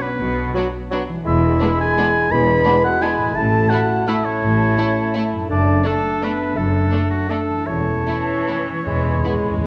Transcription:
0.00 1.19 B2 medium
0.00 1.21 F#3 soft
0.00 0.54 B3 medium
0.00 1.16 D4 soft
0.00 1.21 B4 soft
0.00 0.55 B4 medium
0.20 0.49 B1 medium
0.20 0.50 B2 medium
0.54 0.68 F#3 medium
0.54 0.63 F#3 medium
0.54 0.65 B3 medium
0.54 0.64 D4 medium
0.54 0.68 F#4 medium
0.54 0.62 B5 medium
0.90 1.03 F#3 medium
0.90 0.99 F#3 medium
0.90 1.00 B3 medium
0.90 1.01 D4 medium
0.90 1.04 F#4 medium
0.90 0.98 B5 medium
1.08 3.29 E3 medium
1.13 3.31 G#3 soft
1.17 3.33 D4 soft
1.22 2.27 G#3 medium
1.22 2.27 E4 medium
1.22 3.35 B4 medium
1.22 2.27 B5 medium
1.26 1.55 E1 medium
1.26 1.55 E2 medium
1.26 1.76 E4 medium
1.26 1.76 E5 medium
1.60 1.69 G#3 medium
1.60 1.70 B3 medium
1.60 1.68 D4 medium
1.79 2.31 G#4 medium
1.79 2.33 G#5 loud
1.97 2.05 G#3 medium
1.97 2.06 B3 medium
1.97 2.06 D4 medium
2.31 2.60 E1 medium
2.31 2.60 E2 medium
2.31 3.01 G#3 medium
2.31 3.00 E4 medium
2.31 2.84 B4 medium
2.31 2.84 B5 loud
2.31 3.01 B5 medium
2.65 2.73 G#3 medium
2.65 2.73 B3 medium
2.65 2.74 D4 medium
2.84 3.02 F#4 medium
2.84 3.04 F#5 loud
3.01 3.35 G#3 medium
3.01 3.10 G#3 medium
3.01 3.10 B3 medium
3.01 3.10 D4 medium
3.01 3.34 E4 medium
3.01 3.37 G#4 medium
3.01 3.37 G#5 medium
3.01 3.39 B5 medium
3.18 5.42 A2 medium
3.22 5.35 A3 soft
3.27 5.46 E4 soft
3.31 5.44 A4 medium
3.35 3.64 A1 medium
3.35 3.65 A2 medium
3.35 4.06 A3 medium
3.35 4.05 E4 medium
3.35 3.70 A4 medium
3.35 3.71 A5 loud
3.35 4.07 A5 medium
3.70 3.78 A3 medium
3.70 3.79 A3 soft
3.70 3.79 E4 medium
3.70 4.06 F#4 medium
3.70 4.10 F#5 medium
4.07 5.47 A3 medium
4.07 4.15 A3 medium
4.07 4.16 A3 medium
4.07 5.47 E4 medium
4.07 4.15 E4 medium
4.07 4.16 E4 medium
4.07 4.26 E5 medium
4.07 5.47 A5 medium
4.25 5.31 C#4 medium
4.25 5.32 C#5 medium
4.42 4.71 A1 medium
4.42 4.72 A2 medium
4.77 4.85 A3 soft
4.77 4.87 A3 medium
4.77 4.85 E4 medium
5.14 5.22 A3 soft
5.14 5.23 A3 soft
5.14 5.22 E4 medium
5.32 7.60 F#2 medium
5.36 7.52 A3 soft
5.41 7.65 D4 soft
5.45 5.79 F#1 medium
5.45 7.62 A4 soft
5.49 5.79 F#2 medium
5.49 5.83 A3 soft
5.49 5.84 D4 medium
5.49 5.83 D4 medium
5.49 5.88 D5 medium
5.49 5.85 A5 medium
5.84 6.55 A3 medium
5.84 5.93 A3 soft
5.84 6.22 A3 medium
5.84 5.94 A3 soft
5.84 5.92 D4 soft
5.84 6.55 D4 medium
5.84 6.25 A4 medium
5.84 6.56 A5 medium
6.21 6.30 A3 soft
6.21 6.31 A3 soft
6.21 6.56 B3 medium
6.21 6.30 D4 soft
6.21 6.58 B4 medium
6.55 6.85 F#1 medium
6.55 6.85 F#2 medium
6.55 7.28 A3 medium
6.55 7.10 A3 medium
6.55 7.28 D4 soft
6.55 7.09 A4 medium
6.55 7.29 A5 medium
6.91 6.99 A3 soft
6.91 7.01 A3 soft
6.91 6.99 D4 soft
7.10 7.30 F#3 medium
7.10 7.31 F#4 medium
7.28 7.66 A3 medium
7.28 7.68 A3 medium
7.28 7.38 A3 soft
7.28 7.39 A3 soft
7.28 7.67 D4 soft
7.28 7.37 D4 soft
7.28 7.68 A4 medium
7.28 7.67 A5 soft
7.49 8.67 E2 soft
7.54 8.81 A3 soft
7.58 8.76 E4 soft
7.63 8.56 A3 soft
7.63 9.66 C#4 medium
7.63 8.86 A4 soft
7.63 9.66 C#5 medium
7.67 8.00 E1 soft
7.67 8.00 E2 soft
7.67 8.56 E4 soft
7.67 8.57 A5 medium
8.06 8.82 E3 medium
8.06 8.15 A3 soft
8.06 8.15 E4 soft
8.47 8.57 A3 soft
8.47 8.55 E4 soft
8.68 9.66 E2 soft
8.73 9.66 G#3 soft
8.77 9.66 E4 soft
8.82 9.24 E3 soft
8.82 9.66 E4 soft
8.82 9.66 B4 soft
8.86 9.19 E1 soft
8.86 8.93 E2 soft
8.86 9.19 E2 soft
8.86 9.66 G#3 soft
8.86 9.66 B5 medium
8.95 9.00 E2 soft
9.01 9.08 E2 soft
9.09 9.16 E2 soft
9.18 9.23 E2 soft
9.24 9.33 E2 soft
9.24 9.66 G#3 soft
9.24 9.32 B3 soft
9.24 9.32 E4 soft
9.34 9.41 E2 soft
9.43 9.49 E2 soft
9.51 9.57 E2 medium
9.58 9.65 E2 medium

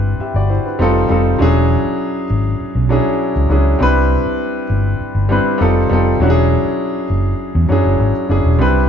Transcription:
0.00 0.13 G1 medium
0.00 0.79 G3 medium
0.00 0.79 C4 medium
0.00 0.66 D4 medium
0.00 0.51 E4 medium
0.00 0.66 B4 loud
0.20 0.35 G4 medium
0.20 0.34 E5 medium
0.20 muted fingered electric bass stroke soft
0.34 0.58 G1 medium
0.34 0.50 F#4 medium
0.34 0.50 D5 medium
0.50 0.65 E4 medium
0.50 0.64 C5 medium
0.66 0.94 D4 soft
0.66 0.94 B4 medium
0.79 1.03 F1 loud
0.79 1.03 G3 medium
0.79 1.04 C4 medium
0.79 1.04 D#4 medium
0.79 1.05 F4 medium
0.79 1.05 A4 loud
1.09 1.33 F1 loud
1.09 1.30 G3 medium
1.09 1.31 C4 medium
1.09 1.31 D#4 medium
1.09 1.31 F4 medium
1.09 1.32 A4 medium
1.39 1.75 E1 loud
1.39 2.23 F#3 loud
1.39 2.23 C#4 medium
1.39 2.23 D4 medium
1.39 2.24 E4 medium
1.39 2.24 G#4 loud
1.85 muted fingered electric bass stroke medium
2.30 2.53 G#1 medium
2.61 muted fingered electric bass stroke soft
2.75 2.98 B1 medium
2.89 3.31 F#3 medium
2.89 3.32 C#4 medium
2.89 3.32 D4 medium
2.89 3.32 E4 medium
2.89 3.33 G#4 medium
3.36 3.47 C#2 medium
3.49 3.73 C#2 loud
3.49 3.70 F#3 medium
3.49 3.71 C#4 medium
3.49 3.71 D4 medium
3.49 3.72 E4 medium
3.49 3.72 G#4 medium
3.79 4.15 C2 loud
3.79 4.63 G3 medium
3.79 4.63 C4 medium
3.79 4.63 D4 medium
3.79 4.64 E4 medium
3.79 4.64 B4 loud
4.25 muted fingered electric bass stroke medium
4.70 4.93 G1 medium
5.01 muted fingered electric bass stroke soft
5.15 5.38 G1 medium
5.29 5.56 G3 medium
5.29 5.57 C4 medium
5.29 5.60 D4 medium
5.29 5.61 E4 medium
5.29 5.61 B4 loud
5.58 5.84 F1 loud
5.58 5.83 G3 loud
5.58 5.83 C4 medium
5.58 5.84 D#4 medium
5.58 5.84 F4 medium
5.58 5.85 A4 loud
5.89 6.14 F1 medium
5.89 6.10 G3 medium
5.89 6.11 C4 medium
5.89 6.11 D#4 medium
5.89 6.12 F4 medium
5.89 6.12 A4 loud
6.20 6.55 E1 loud
6.20 7.03 F#3 medium
6.20 7.04 C#4 medium
6.20 7.04 D4 medium
6.20 7.04 E4 medium
6.20 6.28 F#4 medium
6.30 7.08 G#4 loud
6.65 muted fingered electric bass stroke soft
7.10 7.33 F#1 medium
7.55 7.67 E2 loud
7.69 7.81 F#2 medium
7.69 8.11 F#3 medium
7.69 8.11 C#4 medium
7.69 8.11 D4 medium
7.69 8.12 E4 medium
7.69 8.12 G#4 medium
7.85 7.97 F#1 medium
8.00 8.11 G#1 loud
8.28 8.41 F#1 loud
8.28 8.49 F#3 medium
8.28 8.50 C#4 medium
8.28 8.51 D4 medium
8.28 8.51 E4 medium
8.28 8.51 G#4 medium
8.44 8.56 E1 medium
8.59 8.88 C2 loud
8.59 8.88 G3 medium
8.59 8.88 C4 medium
8.59 8.88 D4 medium
8.59 8.88 E4 medium
8.59 8.88 B4 loud

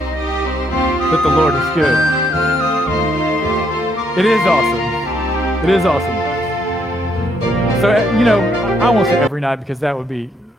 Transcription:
0.00 0.69 C2 medium
0.00 0.18 C4 soft
0.00 0.17 D#4 soft
0.00 0.17 C5 soft
0.00 0.45 D#5 medium
0.17 0.43 D#4 soft
0.17 0.71 G4 medium
0.17 0.43 G4 medium
0.17 0.43 D#5 soft
0.45 0.71 C4 soft
0.45 0.72 D#4 soft
0.45 0.71 C5 medium
0.71 1.17 D#2 medium
0.71 0.97 C4 medium
0.71 1.77 F4 medium
0.71 0.98 G4 medium
0.71 0.98 C5 medium
0.71 0.97 C6 medium
0.99 1.24 C4 soft
0.99 1.24 G4 soft
0.99 1.24 C5 soft
0.99 1.54 D#6 medium
1.25 1.71 D#2 medium
1.25 1.51 C4 medium
1.25 1.51 G4 medium
1.25 1.51 C5 medium
1.52 1.79 C4 medium
1.52 1.78 G4 medium
1.52 1.79 C5 medium
1.52 1.79 F6 medium
1.79 2.25 D#2 medium
1.79 2.05 C4 medium
1.79 2.06 D#4 medium
1.79 2.05 G4 medium
1.79 2.06 C5 medium
1.79 2.34 G6 medium
2.06 2.33 C4 soft
2.06 2.33 D4 medium
2.06 2.33 G4 medium
2.06 2.33 C5 medium
2.33 2.78 D#2 medium
2.33 2.59 A3 medium
2.33 2.86 C4 medium
2.33 2.58 F4 medium
2.33 2.60 C5 medium
2.33 2.62 F6 medium
2.59 2.86 A3 soft
2.59 2.86 F4 medium
2.59 2.87 C5 soft
2.59 2.89 D#6 medium
2.87 3.32 D#2 medium
2.87 3.13 A3 medium
2.87 3.42 D#4 medium
2.87 3.13 F4 medium
2.87 3.14 C5 medium
2.87 3.96 C6 medium
3.14 3.41 A3 medium
3.14 3.40 F4 medium
3.14 3.41 C5 soft
3.41 3.87 D#2 medium
3.41 3.69 A3 medium
3.41 3.68 F4 soft
3.41 3.69 G4 medium
3.41 3.69 C5 medium
3.69 3.96 A3 medium
3.69 3.95 F4 medium
3.69 3.96 A4 medium
3.69 3.96 C5 soft
3.96 5.02 D2 medium
3.96 5.02 A#3 medium
3.96 5.02 F4 medium
3.96 4.49 A#4 medium
3.96 5.03 A#4 medium
3.96 4.02 D6 medium
4.23 4.77 C6 medium
4.50 5.06 F4 medium
4.78 5.08 A#5 medium
5.06 5.64 C2 medium
5.06 5.64 C4 medium
5.06 5.64 D#4 medium
5.06 5.65 G4 medium
5.06 5.37 A5 medium
5.35 5.65 G5 medium
5.65 5.72 F2 soft
5.65 7.21 F2 medium
5.65 6.18 C4 medium
5.65 7.18 F4 medium
5.65 7.13 A4 medium
5.65 7.19 A4 medium
5.65 6.82 F5 medium
5.73 5.80 F2 soft
5.81 5.88 F2 soft
5.89 5.96 F2 soft
5.97 6.05 F2 soft
6.06 6.13 F2 soft
6.14 6.21 F2 soft
6.22 6.29 F2 soft
6.22 6.33 D4 medium
6.30 6.37 F2 soft
6.38 6.45 F2 soft
6.46 6.53 F2 soft
6.54 6.61 F2 soft
6.54 7.12 C4 soft
6.62 6.69 F2 soft
6.70 6.76 F2 medium
6.78 6.84 F2 medium
6.86 6.93 F2 medium
6.94 7.01 F2 medium
7.02 7.08 F2 medium
7.09 7.16 F2 medium
7.14 7.24 F2 medium
7.14 7.41 A#3 soft
7.25 7.31 F2 medium
7.32 7.39 F2 medium
7.41 7.91 A#1 medium
7.41 8.21 A#2 medium
7.41 9.28 F3 medium
7.41 7.93 G3 medium
7.41 7.68 A#3 medium
7.41 9.05 A#3 medium
7.41 9.28 F4 medium
7.41 9.10 A#4 medium
7.41 7.67 A#4 medium
7.41 7.50 A#4 medium
7.41 7.50 D5 medium
7.41 7.49 F5 medium
7.69 7.97 C4 medium
7.69 7.78 A#4 medium
7.69 7.96 C5 medium
7.69 7.78 D5 soft
7.69 7.77 F5 soft
7.97 8.47 A#1 medium
7.97 8.53 F3 medium
7.97 8.38 D4 medium
7.97 8.05 A#4 medium
7.97 8.40 D5 medium
7.97 8.05 D5 soft
7.97 8.06 F5 medium
8.25 8.34 A#4 medium
8.25 8.34 D5 soft
8.25 8.33 F5 soft
8.38 8.53 D#4 medium
8.38 8.54 D#5 medium
8.52 9.02 A#1 medium
8.52 9.08 A#3 medium
8.52 8.59 F4 medium
8.52 8.62 A#4 medium
8.52 8.62 D5 soft
8.52 8.66 F5 medium
8.52 8.62 F5 medium
8.66 8.73 G4 medium
8.66 8.79 G5 medium
8.80 8.86 F4 medium
8.80 8.89 A#4 medium
8.80 8.89 D5 medium
8.80 8.86 F5 medium
8.80 8.88 F5 soft
8.94 9.08 G4 medium
8.94 9.07 G5 medium
9.07 9.28 A1 medium
9.07 9.28 C4 medium
9.07 9.22 F4 medium
9.07 9.16 C5 medium
9.07 9.28 C5 medium
9.07 9.24 F5 medium
9.07 9.16 F5 medium
9.21 9.28 A4 medium
9.21 9.28 A5 medium

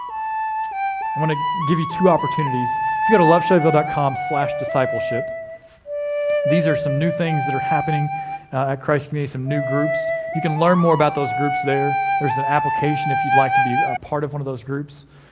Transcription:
0.00 0.11 B5 soft
0.10 0.74 A5 medium
0.72 1.04 G5 medium
1.02 1.34 A5 medium
1.32 1.63 B5 medium
1.62 1.92 C#6 medium
1.91 2.20 A5 medium
2.19 2.49 B5 medium
2.47 3.57 A5 medium
3.58 3.88 F#5 medium
3.87 4.17 G5 medium
4.15 4.44 F#5 medium
4.42 4.70 D5 medium
4.69 5.55 E5 medium
5.86 7.20 D5 medium
7.26 8.35 G5 medium
9.47 10.35 E5 medium
10.34 10.49 F#5 medium
10.47 10.58 G5 soft
10.56 10.67 A5 soft
10.65 10.76 B5 soft
10.75 10.81 C#6 medium
10.79 10.87 D6 soft
10.85 10.93 C#6 soft
10.92 11.01 B5 soft
10.99 11.10 A5 soft
11.09 11.19 G5 soft
11.17 11.75 F#5 medium
11.74 12.31 G5 medium
12.30 12.86 A5 medium
12.84 13.89 G5 medium
13.88 13.97 F#5 medium

